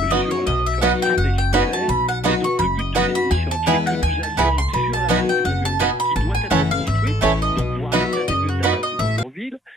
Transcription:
Already playing: F#1 F#2 E5
0.10 F#3 B3 D#4 F#4 D#5
0.30 D#4 F#4 C#5
0.47 B1 B2 D#5
0.66 E5
0.81 F#3 B3 D#4 F#4 D#5 F#5 B5
1.02 G5
1.17 F#1 F#2 F#5
1.38 G5
1.53 F#3 B3 D#4 F#4 D#5 G#5 B5
1.72 D#4 F#4 A5
1.88 B1 B2 B5
2.09 F#5
2.24 F#3 B3 D#4 F#4 D#5 B5
2.44 D#4 F#4 C#6
2.59 F#1 F#2 B5
2.79 D#5
2.95 F#3 B3 D#4 F#4 D#5 F#5 B5
3.15 D#4 F#4 B5
3.31 E2 G#5
3.51 A5
3.66 E3 G#3 B3 E4 G#4 B4 G#5
3.87 F#5
4.02 D#2 G#2 G#5
4.23 A5
4.37 C#2 A2 B3 E4 G#4 B4 G#5 B5
4.58 C6
4.73 B1 B2 B5
4.93 A5
5.09 F#3 B3 D#4 F#4 D#5 G#5 B5
5.29 D#4 F#4 G5
5.45 F#1 C#3 F#5
5.65 A5
5.79 B2 B3 D#4 F#4 D#5 G#5 B5
6.00 B5
6.16 A1 A2 A5
6.35 G#5
6.50 F#1 E3 A3 C#4 E4 A4 C#5 F#5 A5
6.71 C#4 E4 F5
6.87 G#1 E2 E5
7.07 A4
7.21 A1 E3 A3 C#4 E4 A4 C#5 A5
7.42 D#5
7.57 B1 B2
7.92 F#3 B3 D#4 F#4 D#5 E5 B5
8.13 D#4 F#4 D5
8.28 F#2 C#3 D#5
8.49 F#4
8.63 B2 B3 D#4 F#4 B4 D#5 B5
8.83 D#5
8.99 A1 A2 E5
9.18 F5

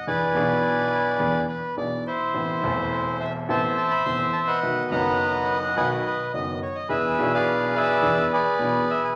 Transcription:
0.07 E2 E3 B3 D4 G#4 B4 D5 G#5
0.33 B1 B2 E3 B3 D4 G#4
1.19 E2 E3 B3 D4 G#4
1.49 B4
1.76 B1 B2 E3 B3 D4 G#4 D5
2.07 E4 C5
2.34 A1 A2 E3 B3 C4 A4
2.61 E1 E2 E3 A3 C4
2.65 A4
3.20 E5
3.49 A1 A2 E3 B3 C4 A4 C5 E5 A5
3.78 A5
3.91 B5
4.05 E1 E2 E3 B3 C4 A4 C6
4.33 A5
4.47 B4 D#5 F#5
4.63 B1 B2 D#3 F#3 B3 F#4
4.90 F#1 F#2 D#3 F#3 B3 F#4 D#5 F#5 A#5
5.76 B1 B2 D#3 F#3 B3 F#4 B4 D#5 G#5
5.91 F#5
6.06 B4
6.34 F#1 F#2 D#3 F#3 B3 F#4 D#5
6.62 C#5
6.75 D#5
6.89 E2 E3 B3 D4 G#4 B4 E5
7.17 B1 B2 E3 B3 D4 G#4
7.34 G#4 D5 F5
7.75 G#4 B4 E5
8.02 E2 E3 B3 D4 G#4
8.33 G#4 B4 D5
8.59 B1 B2 E3 B3 D4 G#4
8.90 E5
9.04 G#5

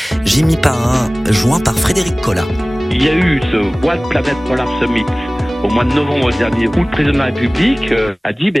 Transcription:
0.11 F#1 A3 F#5 G#5 C#6, kick, closed hi-hat
0.32 F#1 F#4
0.43 F#2, kick
0.52 A3 G#4, closed hi-hat
0.73 A4
0.84 F#1, kick
0.94 A3 F#4, snare, closed hi-hat
1.15 F#4, closed hi-hat
1.26 F1, closed hi-hat
1.35 F#4 A4
1.56 A3, closed hi-hat
1.67 closed hi-hat
1.76 F#1 A3, kick, closed hi-hat
1.97 A1 F#4
2.08 F#1, kick, closed hi-hat
2.18 A3 G#4
2.29 F#2
2.39 A4, closed hi-hat
2.50 F#1, kick
2.59 A3 F#4, closed hi-hat
2.80 F#2 F#4
2.91 F#1, kick, closed hi-hat
3.01 F#4 A4, snare
3.12 C#2
3.21 F#1 A3, kick, cross-stick, closed hi-hat
3.42 B1 B3 B4 D5 D6, kick, closed hi-hat
3.63 B1 F#4
3.74 B1, kick
3.83 B3 B4, closed hi-hat
3.94 B2
4.04 B1 B5
4.15 B1, kick
4.25 B3 D4, snare, closed hi-hat
4.46 F#4, closed hi-hat
4.57 closed hi-hat
4.66 D4 B5
4.87 B3, closed hi-hat
4.98 closed hi-hat
5.08 B1 B3, kick, closed hi-hat
5.28 F#4
5.39 B1, kick, closed hi-hat
5.49 B3 B4
5.70 D2 B5, closed hi-hat
5.81 F#2, kick
5.90 B3 D4, snare, closed hi-hat
6.11 F#4
6.22 F#2, kick, closed hi-hat
6.32 D4 B5, snare
6.43 A1
6.52 B1 B3, kick, cross-stick, closed hi-hat, open hi-hat
6.59 closed hi-hat
6.66 closed hi-hat
6.73 F#1 A3 G#5 C#6, kick, closed hi-hat
6.94 F#1 F#4
7.05 F#2, kick
7.14 A3 G#4, closed hi-hat
7.35 A4
7.46 F#1, kick
7.56 A3 F#4, snare, closed hi-hat
7.77 F#4, closed hi-hat
7.88 F1, closed hi-hat
7.97 F#4 A4

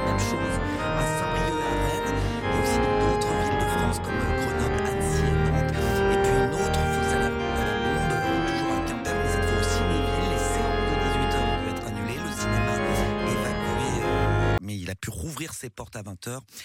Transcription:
Already playing: G1 G2 C4 C5
0.17 A#3
0.37 F1 F2 C4
0.57 D4
0.77 D#1 D#2 D#4 A#4
1.19 F1 F2
1.60 G1 G2 D4
2.01 G1 G2 C4
2.21 A#3
2.41 F1 F2 C4 G#4
2.63 A#1 A#2
2.83 G#1 G#2
3.24 F1 F2 G#3
3.45 G1 G2
3.65 F1 F2 A#3
4.07 D#1 D#2 C4 G4
4.27 C4
4.49 D1 D2 A#3
4.69 G#3
4.89 D#1 D#2 G3
5.10 G#3
5.31 A#3
5.52 C4
5.72 A#1 A#2 G3 G4 A#4
5.93 G1 G2
6.15 F1 F2
6.56 D#1 D#2 A#3 G4 G5
6.98 C#1 C#2
7.38 C1 C2 F4 G5
7.60 G#4
7.80 D#1 D#2 G4
8.01 F4
8.22 E1 E2 C4 E4
8.42 C#4
8.63 E1 E2 C4
8.84 A#3
9.04 F1 F2 G#3 G#4 F5
9.25 G3
9.46 G#3
9.67 A#3
9.87 C4
10.08 C#4
10.29 C4
10.49 A#3
10.70 G#3
10.90 G3
11.10 G#3
11.32 A#3
11.53 C4
11.94 A#3
12.14 G#3
12.35 G#1 G#2 G#3 F4 F5
12.56 D#5
12.76 G1 G2 C#5
13.17 F1 F2 G#4 C5
13.38 D#1 D#2
13.58 F1 F2 A#4
13.79 G1 G2
14.00 G#1 G#2 C4 F4 G#4
14.40 C#4 A#4

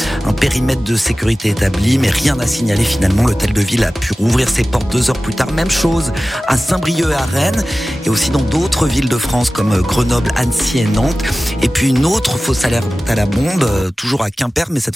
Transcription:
0.01 F#1 E3 A#3 D#4, closed hi-hat, ride
0.06 G#4
0.13 snare
0.21 snare, closed hi-hat, ride
0.30 closed hi-hat
0.38 snare, closed hi-hat, open hi-hat
0.46 E3 A#3 D#4 G#4, kick, closed hi-hat, ride
0.54 E3 A#3 D#4 G#4, closed hi-hat, ride
0.64 C#2
0.71 C#2 E3 C#4 D#4 B4, kick, closed hi-hat, ride
0.89 closed hi-hat, ride
0.98 closed hi-hat
1.06 C#2, snare, closed hi-hat, ride
1.23 kick, closed hi-hat, ride
1.32 closed hi-hat
1.40 closed hi-hat, ride
1.47 E3 C#4 D#4, snare
1.51 B4
1.57 kick, closed hi-hat, ride
1.66 snare, closed hi-hat
1.74 C#2, snare, closed hi-hat, ride
1.83 F#2
1.91 closed hi-hat, ride
2.00 snare
2.06 C#2 E3 C#4 D#4, kick, closed hi-hat, ride
2.10 B4
2.17 snare
2.25 kick, closed hi-hat, ride
2.34 closed hi-hat
2.42 C#2, snare, closed hi-hat, ride
2.59 closed hi-hat, ride
2.68 closed hi-hat
2.74 C#2 E3 C#4 D#4, closed hi-hat, ride
2.78 B4
2.85 snare
2.93 snare, closed hi-hat, ride
3.02 closed hi-hat
3.10 snare, closed hi-hat, open hi-hat
3.18 E3 C#4 D#4 B4, kick, closed hi-hat, ride
3.27 closed hi-hat, ride
3.37 G#1
3.43 F#1 F#3 A3 E4 G#4, kick, closed hi-hat, ride
3.61 closed hi-hat, ride
3.71 closed hi-hat
3.78 F#1, snare, closed hi-hat, ride
3.95 kick, snare, closed hi-hat, ride
4.05 closed hi-hat
4.13 closed hi-hat, ride
4.19 F#3 A3 E4
4.24 G#4
4.30 kick, closed hi-hat, ride
4.39 snare, closed hi-hat
4.47 F#1, snare, closed hi-hat, ride
4.56 B1
4.64 closed hi-hat, ride
4.73 snare
4.78 F#1 F#3 A3 E4, kick, closed hi-hat, ride
4.83 G#4
4.90 snare
4.98 kick, closed hi-hat, ride
5.07 closed hi-hat
5.15 F#1, snare, closed hi-hat, ride
5.32 closed hi-hat, ride
5.41 closed hi-hat
5.47 F#1 F#3 A3 E4, snare, closed hi-hat, ride, swell
5.51 G#4
5.58 snare, ride
5.66 snare, closed hi-hat, ride
5.75 snare, closed hi-hat, ride
5.79 snare, closed hi-hat, ride
5.83 E1, snare, ride
5.91 F#3 A3 E4 G#4, kick, closed hi-hat
6.00 A1, closed hi-hat, ride
6.16 C#2 E3 B3 C#4 D#4 B4 C#5, kick, closed hi-hat, ride
6.34 D#5, closed hi-hat, ride
6.43 E5, closed hi-hat
6.51 C#2, snare, closed hi-hat, ride
6.68 D#5, kick, closed hi-hat, ride
6.77 closed hi-hat
6.85 closed hi-hat, ride
6.92 E3 C#4 D#4, snare
6.97 B4
7.02 kick, closed hi-hat, ride
7.11 B4, snare, closed hi-hat
7.19 C#2, snare, closed hi-hat, ride
7.29 F#2
7.37 C#5, closed hi-hat, ride
7.46 snare
7.51 C#2 E3 C#4 D#4, kick, closed hi-hat, ride
7.56 B4
7.63 snare
7.71 kick, closed hi-hat, ride
7.80 closed hi-hat
7.88 C#2, snare, closed hi-hat, ride
8.05 closed hi-hat, ride
8.14 snare, closed hi-hat
8.19 C#2 E3 C#4 D#4, closed hi-hat, ride
8.24 B4
8.31 snare
8.39 snare, closed hi-hat, ride
8.48 closed hi-hat
8.56 snare, closed hi-hat, open hi-hat
8.64 E3 C#4 D#4 B4, kick, closed hi-hat, ride
8.73 closed hi-hat, ride
8.82 G#1
8.89 F#1 E3 G#3 A#3 D#4 G#4 A#4, kick, closed hi-hat, ride
9.07 closed hi-hat, ride
9.16 closed hi-hat
9.24 F#1 A#4, snare, closed hi-hat, ride
9.41 kick, closed hi-hat, ride
9.50 closed hi-hat
9.58 C#5, closed hi-hat, ride
9.65 E3 A#3 D#4, snare
9.69 G#4
9.75 kick, closed hi-hat, ride
9.84 B4, snare, closed hi-hat
9.92 F#1, snare, closed hi-hat, ride
10.01 A#1
10.09 A#4, closed hi-hat, ride
10.18 snare
10.24 F#1 E3 A#3 D#4 A#4, kick, closed hi-hat, ride
10.29 G#4
10.35 snare
10.43 kick, closed hi-hat, ride
10.52 closed hi-hat
10.60 F#1, snare, closed hi-hat, ride
10.77 closed hi-hat, ride
10.87 snare, closed hi-hat
10.92 F#1 E3 A#3 D#4, closed hi-hat, ride
10.97 G#4
11.03 snare
11.11 snare, closed hi-hat, ride
11.21 closed hi-hat
11.28 E1 G#4, snare, closed hi-hat, open hi-hat
11.36 E3 A#3 D#4 G#4, kick, closed hi-hat, ride
11.45 A#1, closed hi-hat, ride
11.61 C#2 E3 B3 C#4 D#4 B4 C#5, kick, closed hi-hat, ride
11.80 closed hi-hat, ride
11.89 closed hi-hat
11.97 C#2, snare, closed hi-hat, ride
12.14 B4, kick, closed hi-hat, ride
12.23 closed hi-hat
12.31 closed hi-hat, ride
12.37 E3 C#4 D#4, snare
12.42 B4
12.48 kick, closed hi-hat, ride
12.57 snare, closed hi-hat
12.65 C#2, snare, closed hi-hat, ride
12.74 F#2
12.82 G#4, closed hi-hat, ride
12.91 snare
12.97 C#2 E3 C#4 D#4, kick, closed hi-hat, ride
13.01 B4
13.08 snare
13.16 kick, closed hi-hat, ride
13.25 closed hi-hat
13.33 C#2, snare, closed hi-hat, ride
13.50 closed hi-hat, ride
13.59 snare, closed hi-hat
13.65 C#2 E3 C#4 D#4, closed hi-hat, ride
13.69 B4
13.76 snare

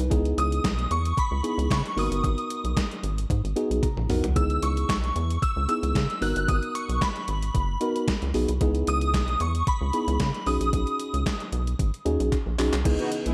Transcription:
0.00 B4
0.10 C#2 B3 D#4 E4 G#4, kick, closed hi-hat
0.25 closed hi-hat
0.37 C#2 D#6, closed hi-hat
0.52 closed hi-hat
0.64 B1, kick, snare, clap, closed hi-hat
0.79 closed hi-hat
0.91 E2 C#6, closed hi-hat
1.05 closed hi-hat
1.17 B5, kick, closed hi-hat
1.31 C#2
1.43 B3 D#4 E4 G#4, closed hi-hat
1.58 C#2, closed hi-hat
1.71 C#3 C#6, kick, snare, clap, closed hi-hat
1.86 closed hi-hat
1.96 G#1 A#3 D#4 F#4 A#4 D#6, open hi-hat
2.03 B3
2.11 G1, closed hi-hat
2.24 G#1, kick, closed hi-hat
2.38 closed hi-hat
2.50 closed hi-hat
2.64 B1, closed hi-hat
2.77 kick, snare, clap, closed hi-hat
2.91 closed hi-hat
3.03 G#1, closed hi-hat
3.18 closed hi-hat
3.30 G#2, kick, closed hi-hat
3.44 G#1, closed hi-hat
3.56 B3 D#4 F#4 G#4, closed hi-hat
3.70 B1, closed hi-hat
3.83 A#5, kick, closed hi-hat, high tom
3.97 A#1, mid tom
4.09 B1 B3 D#4 F#4 A#4 F#5, mid tom, open hi-hat
4.24 C2, closed hi-hat, floor tom
4.36 C#2 B3 D#4 E4 G#4 E6, kick, closed hi-hat
4.50 closed hi-hat
4.62 C#2 C#6, closed hi-hat
4.77 closed hi-hat
4.89 B1 C#6, kick, snare, clap, closed hi-hat
5.04 closed hi-hat
5.16 E2, closed hi-hat
5.30 closed hi-hat
5.42 E6, kick, closed hi-hat
5.56 C#2
5.68 B3 D#4 E4 G#4 E6, closed hi-hat
5.83 C#2, closed hi-hat
5.95 C#3, kick, snare, clap, closed hi-hat
6.10 closed hi-hat
6.21 G#1 B3 D#4 F#4 A#4 F#6, open hi-hat
6.36 G1, closed hi-hat
6.48 G#1 D#6, kick, closed hi-hat
6.63 closed hi-hat
6.75 C#6, closed hi-hat
6.89 B1, closed hi-hat
7.01 B5, kick, snare, clap, closed hi-hat
7.16 closed hi-hat
7.28 G#1, closed hi-hat
7.42 closed hi-hat
7.55 F#1, kick, closed hi-hat
7.81 B3 D#4 F#4 A#4, closed hi-hat
7.96 closed hi-hat
8.08 kick, snare, clap, closed hi-hat
8.22 C#2, closed hi-hat
8.34 B1 B3 D#4 F#4 G#4, open hi-hat
8.48 C2, closed hi-hat
8.61 C#2 B3 D#4 E4 G#4, kick, closed hi-hat
8.75 closed hi-hat
8.87 C#2 D#6, closed hi-hat
9.01 closed hi-hat
9.14 B1, kick, snare, clap, closed hi-hat
9.28 closed hi-hat
9.40 E2 C#6, closed hi-hat
9.55 closed hi-hat
9.67 B5, kick, closed hi-hat
9.81 C#2
9.93 B3 D#4 E4 G#4, closed hi-hat
10.07 C#2, closed hi-hat
10.20 C#3, kick, snare, clap, closed hi-hat
10.34 closed hi-hat
10.46 B1 C#4 D#4 F#4 G#4 D#6, open hi-hat
10.60 A#1, closed hi-hat
10.73 B1, kick, closed hi-hat
10.87 closed hi-hat
11.00 closed hi-hat
11.14 C#2, closed hi-hat
11.26 kick, snare, clap, closed hi-hat
11.40 closed hi-hat
11.52 B1, closed hi-hat
11.67 closed hi-hat
11.79 G#1, kick, closed hi-hat
11.94 closed hi-hat
12.05 D#2 C#4 D#4 F#4 G#4, closed hi-hat
12.20 B1, closed hi-hat
12.32 kick, clap, closed hi-hat
12.46 A#1
12.58 B1 C#4 D#4 F#4 G#4, clap, open hi-hat
12.73 C2, clap, closed hi-hat
12.85 C#2 C#3 E3 B3 D#4 E4 G#4 D#5, kick, closed hi-hat, crash
12.99 B3 D#4 F#4, closed hi-hat
13.12 closed hi-hat
13.26 B1 G#3 E4 G#4, closed hi-hat

